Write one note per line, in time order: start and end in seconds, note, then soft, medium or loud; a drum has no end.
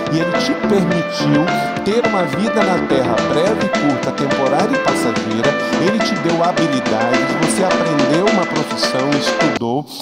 0.00 0.61 B2 medium
0.00 0.61 E3 medium
0.00 2.86 A3 medium
0.00 0.59 E4 medium
0.00 0.18 D5 loud
0.07 0.24 A1 medium
0.07 0.16 G3 medium
0.07 0.26 A3 medium
0.07 0.27 B3 medium
0.07 0.27 E4 medium
0.07 0.27 B4 medium
0.07 kick medium
0.20 0.35 C5 medium
0.34 0.53 A1 medium
0.34 0.55 A3 medium
0.34 0.44 A3 medium
0.34 0.55 B3 medium
0.34 0.55 E4 medium
0.34 0.55 B4 loud
0.34 0.93 E5 loud
0.34 snare medium
0.63 0.99 D2 loud
0.63 2.88 C3 medium
0.63 2.88 F3 medium
0.63 1.09 A3 medium
0.63 2.87 D4 medium
0.63 1.09 D4 medium
0.63 1.09 F4 medium
0.63 1.10 C5 medium
0.63 muted clean electric guitar stroke soft
0.78 0.86 C4 medium
0.90 1.00 D4 medium
0.90 1.36 D5 loud
0.90 kick loud
0.90 snare medium
1.20 1.38 D2 loud
1.20 1.40 A3 medium
1.20 1.40 D4 medium
1.20 1.40 F4 medium
1.20 1.40 C5 medium
1.20 muted clean electric guitar stroke soft
1.34 1.43 C4 medium
1.34 1.48 C5 medium
1.34 kick medium
1.47 1.66 D2 medium
1.47 1.68 A3 medium
1.47 1.57 A3 medium
1.47 1.68 D4 medium
1.47 1.68 F4 medium
1.47 1.68 C5 medium
1.47 2.00 F5 loud
1.47 snare medium
1.76 1.96 A3 medium
1.76 1.96 D4 medium
1.76 1.96 F4 medium
1.76 1.96 C5 medium
1.76 muted clean electric guitar stroke soft
1.76 kick medium
1.91 1.99 A3 medium
2.04 2.25 A3 medium
2.04 2.25 D4 medium
2.04 2.25 F4 medium
2.04 2.25 C5 loud
2.04 2.49 E5 loud
2.04 muted clean electric guitar stroke soft
2.04 kick medium
2.04 snare medium
2.20 2.28 G3 medium
2.33 2.51 C2 medium
2.33 2.42 G3 medium
2.33 2.53 A3 medium
2.33 2.53 D4 medium
2.33 2.53 F4 medium
2.33 2.53 C5 medium
2.33 kick medium
2.47 2.61 D5 medium
2.60 2.81 A3 medium
2.60 2.70 A3 medium
2.60 2.81 D4 medium
2.60 2.81 F4 medium
2.60 2.81 B4 loud
2.60 3.13 E5 loud
2.60 snare medium
2.76 2.85 D2 medium
2.90 2.99 E2 loud
2.90 5.42 D3 medium
2.90 3.36 G3 medium
2.90 5.42 G3 medium
2.90 7.67 B3 medium
2.90 3.36 D4 medium
2.90 5.42 E4 medium
2.90 3.36 E4 medium
2.90 3.36 B4 medium
2.90 muted clean electric guitar stroke soft
3.05 3.13 F2 loud
3.05 3.12 B3 medium
3.17 3.36 E2 loud
3.17 3.27 E4 medium
3.17 3.62 D5 loud
3.17 snare medium
3.17 closed hi-hat medium
3.33 closed hi-hat soft
3.46 3.64 E2 medium
3.46 3.66 G3 medium
3.46 3.66 D4 medium
3.46 3.66 E4 medium
3.46 3.66 B4 medium
3.46 muted clean electric guitar stroke soft
3.46 closed hi-hat medium
3.60 3.69 B3 medium
3.60 3.74 C5 medium
3.60 kick loud
3.60 closed hi-hat soft
3.73 3.92 D2 medium
3.73 3.94 G3 medium
3.73 3.83 A3 medium
3.73 3.94 D4 medium
3.73 3.95 E4 medium
3.73 3.95 D5 medium
3.73 4.32 E5 loud
3.73 snare medium
3.73 closed hi-hat medium
3.90 closed hi-hat medium
4.03 4.23 G3 medium
4.03 4.23 D4 medium
4.03 4.23 E4 medium
4.03 4.23 B4 medium
4.03 muted clean electric guitar stroke soft
4.03 kick medium
4.03 closed hi-hat medium
4.18 4.26 A3 medium
4.18 closed hi-hat medium
4.30 4.51 G3 medium
4.30 4.51 D4 medium
4.30 4.51 E4 medium
4.30 4.51 B4 loud
4.30 4.75 D5 medium
4.30 muted clean electric guitar stroke soft
4.30 kick medium
4.30 snare medium
4.30 closed hi-hat loud
4.46 4.54 G3 medium
4.46 closed hi-hat soft
4.59 4.77 E2 loud
4.59 4.79 G3 medium
4.59 4.68 G3 medium
4.59 4.79 D4 medium
4.59 4.79 E4 medium
4.59 4.79 A4 medium
4.59 kick medium
4.59 closed hi-hat medium
4.73 4.86 C5 medium
4.73 closed hi-hat medium
4.86 5.06 E2 medium
4.86 5.08 G3 medium
4.86 4.97 A3 medium
4.86 5.08 D4 medium
4.86 5.08 E4 medium
4.86 5.08 G4 loud
4.86 5.45 E5 medium
4.86 snare medium
4.86 closed hi-hat medium
5.03 closed hi-hat soft
5.16 5.34 A#1 medium
5.16 5.36 G3 medium
5.16 5.36 D4 medium
5.16 5.36 E4 medium
5.16 5.36 B4 medium
5.16 muted clean electric guitar stroke soft
5.16 kick medium
5.16 snare medium
5.16 closed hi-hat medium
5.31 5.39 B3 medium
5.31 closed hi-hat medium
5.43 5.62 A1 loud
5.43 7.69 C3 medium
5.43 5.64 A3 loud
5.43 5.53 A3 medium
5.43 7.69 A3 medium
5.43 5.64 C4 medium
5.43 9.57 E4 medium
5.43 5.64 E4 medium
5.43 5.64 B4 loud
5.43 5.88 D5 loud
5.43 kick loud
5.43 snare medium
5.43 closed hi-hat medium
5.60 closed hi-hat soft
5.73 5.90 A1 medium
5.73 5.92 A3 medium
5.73 5.92 C4 medium
5.73 5.93 E4 medium
5.73 5.93 B4 medium
5.73 muted clean electric guitar stroke soft
5.73 snare medium
5.73 closed hi-hat medium
5.86 5.96 B3 medium
5.86 5.91 C5 medium
5.86 kick loud
5.86 closed hi-hat medium
6.00 6.19 G1 loud
6.00 6.21 A3 medium
6.00 6.10 A3 medium
6.00 6.21 C4 medium
6.00 6.21 E4 medium
6.00 6.21 C5 medium
6.00 6.59 E5 loud
6.00 snare medium
6.00 closed hi-hat medium
6.16 closed hi-hat medium
6.29 6.49 A3 medium
6.29 6.49 C4 medium
6.29 6.49 E4 medium
6.29 6.49 B4 medium
6.29 muted clean electric guitar stroke soft
6.29 kick medium
6.29 snare medium
6.29 closed hi-hat medium
6.44 6.52 A3 medium
6.44 closed hi-hat medium
6.56 6.77 A3 medium
6.56 6.77 C4 medium
6.56 6.77 E4 medium
6.56 6.78 B4 loud
6.56 6.97 D5 medium
6.56 muted clean electric guitar stroke soft
6.56 kick medium
6.56 snare medium
6.56 closed hi-hat loud
6.73 6.80 G3 medium
6.73 closed hi-hat soft
6.86 7.03 A1 medium
6.86 6.95 G3 medium
6.86 7.06 A3 medium
6.86 7.06 C4 medium
6.86 7.06 E4 medium
6.86 7.06 B4 medium
6.86 kick medium
6.86 snare medium
6.86 closed hi-hat medium
7.00 7.14 C5 medium
7.00 closed hi-hat medium
7.13 7.34 A3 medium
7.13 7.23 A3 medium
7.13 7.34 C4 medium
7.13 7.34 E4 medium
7.13 7.34 C5 loud
7.13 7.72 E5 loud
7.13 snare medium
7.13 closed hi-hat medium
7.29 7.38 B1 medium
7.29 closed hi-hat soft
7.42 7.52 F#1 loud
7.42 7.62 A3 medium
7.42 7.62 C4 medium
7.42 7.62 E4 medium
7.42 7.62 C5 medium
7.42 muted clean electric guitar stroke soft
7.42 snare loud
7.42 closed hi-hat medium
7.58 7.66 F1 loud
7.58 7.65 B3 medium
7.58 closed hi-hat medium
7.69 7.88 E1 loud
7.69 9.57 B2 medium
7.69 9.57 E3 medium
7.69 7.91 A3 loud
7.69 9.57 A3 medium
7.69 7.91 B3 medium
7.69 7.80 E4 medium
7.69 7.91 E4 medium
7.69 7.91 B4 loud
7.69 8.15 D5 loud
7.69 snare medium
7.69 closed hi-hat medium
7.86 closed hi-hat soft
7.99 8.17 E1 loud
7.99 8.19 A3 medium
7.99 8.19 B3 medium
7.99 8.19 E4 medium
7.99 8.19 D5 medium
7.99 muted clean electric guitar stroke soft
7.99 snare medium
7.99 closed hi-hat medium
8.13 8.22 B3 medium
8.13 8.18 C5 medium
8.13 kick loud
8.13 closed hi-hat soft
8.26 8.45 E1 loud
8.26 8.47 A3 medium
8.26 8.36 A3 medium
8.26 8.47 B3 medium
8.26 8.47 E4 medium
8.26 8.47 B4 medium
8.26 8.85 E5 medium
8.26 snare medium
8.26 closed hi-hat medium
8.43 closed hi-hat medium
8.56 8.75 A3 medium
8.56 8.76 B3 medium
8.56 8.76 E4 medium
8.56 8.76 B4 medium
8.56 muted clean electric guitar stroke soft
8.56 kick medium
8.56 snare loud
8.56 closed hi-hat medium
8.71 8.79 A3 medium
8.71 closed hi-hat medium
8.83 9.04 A3 medium
8.83 9.04 B3 medium
8.83 9.04 E4 medium
8.83 9.28 D5 loud
8.83 9.04 D5 loud
8.83 muted clean electric guitar stroke soft
8.83 kick medium
8.83 snare loud
8.83 closed hi-hat loud
8.99 9.07 G3 medium
8.99 closed hi-hat soft
9.12 9.30 A1 medium
9.12 9.21 G3 medium
9.12 9.32 A3 medium
9.12 9.32 B3 medium
9.12 9.32 E4 medium
9.12 9.32 A4 medium
9.12 kick medium
9.12 snare loud
9.12 closed hi-hat medium
9.26 9.40 C5 medium
9.26 snare loud
9.26 closed hi-hat medium
9.39 9.57 A1 medium
9.39 9.57 A3 medium
9.39 9.49 A3 medium
9.39 9.57 B3 medium
9.39 9.57 E4 medium
9.39 9.57 B4 loud
9.39 9.57 E5 loud
9.39 snare loud
9.39 closed hi-hat medium